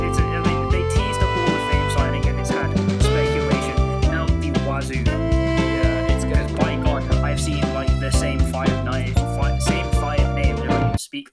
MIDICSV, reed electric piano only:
0, 0, Header, 1, 2, 480
1, 0, Start_track
1, 0, Key_signature, 0, "major"
1, 0, Tempo, 512821
1, 900, Time_signature, 4, 2, 24, 8
1, 10280, End_track
2, 0, Start_track
2, 0, Title_t, "Reed electric piano"
2, 0, Program_c, 0, 4
2, 0, Note_on_c, 0, 57, 71
2, 0, Note_on_c, 0, 60, 66
2, 0, Note_on_c, 0, 65, 73
2, 0, Note_on_c, 0, 72, 83
2, 280, Note_off_c, 0, 57, 0
2, 280, Note_off_c, 0, 60, 0
2, 283, Note_off_c, 0, 65, 0
2, 285, Note_off_c, 0, 72, 0
2, 412, Note_on_c, 0, 57, 74
2, 417, Note_on_c, 0, 60, 71
2, 420, Note_on_c, 0, 65, 67
2, 421, Note_on_c, 0, 72, 85
2, 756, Note_off_c, 0, 57, 0
2, 759, Note_off_c, 0, 60, 0
2, 760, Note_off_c, 0, 65, 0
2, 760, Note_off_c, 0, 72, 0
2, 893, Note_on_c, 0, 59, 71
2, 894, Note_on_c, 0, 62, 63
2, 897, Note_on_c, 0, 43, 63
2, 898, Note_on_c, 0, 67, 66
2, 902, Note_on_c, 0, 74, 84
2, 1236, Note_off_c, 0, 59, 0
2, 1237, Note_off_c, 0, 62, 0
2, 1239, Note_off_c, 0, 67, 0
2, 1241, Note_off_c, 0, 74, 0
2, 1383, Note_on_c, 0, 58, 59
2, 1383, Note_on_c, 0, 67, 68
2, 1387, Note_on_c, 0, 62, 68
2, 1393, Note_on_c, 0, 74, 79
2, 1439, Note_off_c, 0, 58, 0
2, 1440, Note_on_c, 0, 59, 71
2, 1581, Note_off_c, 0, 43, 0
2, 1721, Note_off_c, 0, 67, 0
2, 1723, Note_off_c, 0, 62, 0
2, 1726, Note_off_c, 0, 74, 0
2, 1750, Note_off_c, 0, 59, 0
2, 1858, Note_on_c, 0, 62, 82
2, 1861, Note_on_c, 0, 59, 87
2, 1862, Note_on_c, 0, 67, 79
2, 1868, Note_on_c, 0, 74, 99
2, 2199, Note_off_c, 0, 62, 0
2, 2200, Note_off_c, 0, 59, 0
2, 2201, Note_off_c, 0, 67, 0
2, 2204, Note_off_c, 0, 74, 0
2, 2333, Note_on_c, 0, 59, 88
2, 2334, Note_on_c, 0, 62, 79
2, 2337, Note_on_c, 0, 67, 85
2, 2337, Note_on_c, 0, 72, 78
2, 2396, Note_off_c, 0, 72, 0
2, 2396, Note_on_c, 0, 74, 93
2, 2676, Note_off_c, 0, 59, 0
2, 2677, Note_off_c, 0, 62, 0
2, 2678, Note_off_c, 0, 67, 0
2, 2708, Note_off_c, 0, 74, 0
2, 2810, Note_on_c, 0, 48, 62
2, 2810, Note_on_c, 0, 60, 69
2, 2810, Note_on_c, 0, 67, 64
2, 2811, Note_on_c, 0, 64, 60
2, 2815, Note_on_c, 0, 75, 62
2, 2875, Note_off_c, 0, 75, 0
2, 2875, Note_on_c, 0, 76, 77
2, 3154, Note_off_c, 0, 67, 0
2, 3155, Note_off_c, 0, 60, 0
2, 3155, Note_off_c, 0, 64, 0
2, 3187, Note_off_c, 0, 76, 0
2, 3291, Note_on_c, 0, 60, 78
2, 3297, Note_on_c, 0, 67, 66
2, 3298, Note_on_c, 0, 64, 65
2, 3299, Note_on_c, 0, 76, 86
2, 3497, Note_off_c, 0, 48, 0
2, 3635, Note_off_c, 0, 60, 0
2, 3638, Note_off_c, 0, 64, 0
2, 3638, Note_off_c, 0, 67, 0
2, 3639, Note_off_c, 0, 76, 0
2, 3768, Note_on_c, 0, 60, 78
2, 3769, Note_on_c, 0, 67, 69
2, 3772, Note_on_c, 0, 64, 72
2, 3775, Note_on_c, 0, 75, 67
2, 3832, Note_on_c, 0, 76, 82
2, 3835, Note_off_c, 0, 75, 0
2, 4113, Note_off_c, 0, 60, 0
2, 4114, Note_off_c, 0, 67, 0
2, 4115, Note_off_c, 0, 64, 0
2, 4145, Note_off_c, 0, 76, 0
2, 4255, Note_on_c, 0, 64, 65
2, 4257, Note_on_c, 0, 60, 75
2, 4260, Note_on_c, 0, 67, 72
2, 4260, Note_on_c, 0, 76, 83
2, 4596, Note_off_c, 0, 64, 0
2, 4598, Note_off_c, 0, 60, 0
2, 4599, Note_off_c, 0, 67, 0
2, 4599, Note_off_c, 0, 76, 0
2, 4734, Note_on_c, 0, 64, 65
2, 4739, Note_on_c, 0, 60, 70
2, 4739, Note_on_c, 0, 75, 67
2, 4740, Note_on_c, 0, 45, 61
2, 4740, Note_on_c, 0, 69, 65
2, 4797, Note_off_c, 0, 75, 0
2, 4798, Note_on_c, 0, 76, 76
2, 5076, Note_off_c, 0, 64, 0
2, 5078, Note_off_c, 0, 60, 0
2, 5079, Note_off_c, 0, 69, 0
2, 5108, Note_off_c, 0, 76, 0
2, 5218, Note_on_c, 0, 64, 64
2, 5222, Note_on_c, 0, 60, 72
2, 5225, Note_on_c, 0, 69, 66
2, 5225, Note_on_c, 0, 76, 86
2, 5422, Note_off_c, 0, 45, 0
2, 5558, Note_off_c, 0, 64, 0
2, 5560, Note_off_c, 0, 60, 0
2, 5562, Note_off_c, 0, 69, 0
2, 5562, Note_off_c, 0, 76, 0
2, 5698, Note_on_c, 0, 60, 90
2, 5699, Note_on_c, 0, 64, 85
2, 5699, Note_on_c, 0, 69, 86
2, 5702, Note_on_c, 0, 76, 102
2, 6038, Note_off_c, 0, 60, 0
2, 6039, Note_off_c, 0, 64, 0
2, 6039, Note_off_c, 0, 69, 0
2, 6040, Note_off_c, 0, 76, 0
2, 6171, Note_on_c, 0, 60, 91
2, 6174, Note_on_c, 0, 64, 84
2, 6180, Note_on_c, 0, 69, 83
2, 6182, Note_on_c, 0, 75, 81
2, 6236, Note_on_c, 0, 76, 104
2, 6238, Note_off_c, 0, 75, 0
2, 6514, Note_off_c, 0, 60, 0
2, 6516, Note_off_c, 0, 64, 0
2, 6519, Note_off_c, 0, 69, 0
2, 6547, Note_off_c, 0, 76, 0
2, 6644, Note_on_c, 0, 60, 90
2, 6648, Note_on_c, 0, 64, 80
2, 6650, Note_on_c, 0, 48, 76
2, 6650, Note_on_c, 0, 67, 78
2, 6652, Note_on_c, 0, 75, 77
2, 6709, Note_on_c, 0, 76, 93
2, 6713, Note_off_c, 0, 75, 0
2, 6991, Note_off_c, 0, 60, 0
2, 6993, Note_off_c, 0, 64, 0
2, 6994, Note_off_c, 0, 67, 0
2, 7024, Note_off_c, 0, 76, 0
2, 7136, Note_on_c, 0, 64, 79
2, 7140, Note_on_c, 0, 60, 90
2, 7144, Note_on_c, 0, 67, 79
2, 7144, Note_on_c, 0, 76, 97
2, 7336, Note_off_c, 0, 48, 0
2, 7477, Note_off_c, 0, 64, 0
2, 7479, Note_off_c, 0, 60, 0
2, 7481, Note_off_c, 0, 67, 0
2, 7481, Note_off_c, 0, 76, 0
2, 7619, Note_on_c, 0, 60, 96
2, 7620, Note_on_c, 0, 64, 83
2, 7627, Note_on_c, 0, 74, 85
2, 7628, Note_on_c, 0, 67, 86
2, 7680, Note_off_c, 0, 74, 0
2, 7687, Note_on_c, 0, 76, 103
2, 7958, Note_off_c, 0, 60, 0
2, 7959, Note_off_c, 0, 64, 0
2, 7963, Note_off_c, 0, 67, 0
2, 7992, Note_off_c, 0, 76, 0
2, 8096, Note_on_c, 0, 60, 88
2, 8096, Note_on_c, 0, 64, 80
2, 8098, Note_on_c, 0, 67, 86
2, 8098, Note_on_c, 0, 75, 82
2, 8156, Note_off_c, 0, 75, 0
2, 8158, Note_on_c, 0, 76, 98
2, 8437, Note_off_c, 0, 60, 0
2, 8437, Note_off_c, 0, 64, 0
2, 8438, Note_off_c, 0, 67, 0
2, 8468, Note_off_c, 0, 76, 0
2, 8571, Note_on_c, 0, 61, 72
2, 8575, Note_on_c, 0, 46, 76
2, 8575, Note_on_c, 0, 65, 76
2, 8577, Note_on_c, 0, 70, 79
2, 8581, Note_on_c, 0, 77, 95
2, 8632, Note_on_c, 0, 62, 86
2, 8633, Note_off_c, 0, 61, 0
2, 8917, Note_off_c, 0, 65, 0
2, 8917, Note_off_c, 0, 70, 0
2, 8919, Note_off_c, 0, 77, 0
2, 8945, Note_off_c, 0, 62, 0
2, 9053, Note_on_c, 0, 62, 87
2, 9053, Note_on_c, 0, 65, 84
2, 9057, Note_on_c, 0, 70, 82
2, 9058, Note_on_c, 0, 77, 100
2, 9260, Note_off_c, 0, 46, 0
2, 9395, Note_off_c, 0, 65, 0
2, 9396, Note_off_c, 0, 62, 0
2, 9398, Note_off_c, 0, 70, 0
2, 9398, Note_off_c, 0, 77, 0
2, 9526, Note_on_c, 0, 62, 89
2, 9527, Note_on_c, 0, 65, 80
2, 9529, Note_on_c, 0, 70, 83
2, 9529, Note_on_c, 0, 76, 82
2, 9592, Note_off_c, 0, 76, 0
2, 9595, Note_on_c, 0, 77, 100
2, 9872, Note_off_c, 0, 62, 0
2, 9873, Note_off_c, 0, 65, 0
2, 9873, Note_off_c, 0, 70, 0
2, 9906, Note_off_c, 0, 77, 0
2, 10000, Note_on_c, 0, 62, 91
2, 10001, Note_on_c, 0, 70, 79
2, 10002, Note_on_c, 0, 65, 83
2, 10008, Note_on_c, 0, 76, 75
2, 10059, Note_on_c, 0, 77, 99
2, 10071, Note_off_c, 0, 76, 0
2, 10280, Note_off_c, 0, 62, 0
2, 10280, Note_off_c, 0, 65, 0
2, 10280, Note_off_c, 0, 70, 0
2, 10280, Note_off_c, 0, 77, 0
2, 10280, End_track
0, 0, End_of_file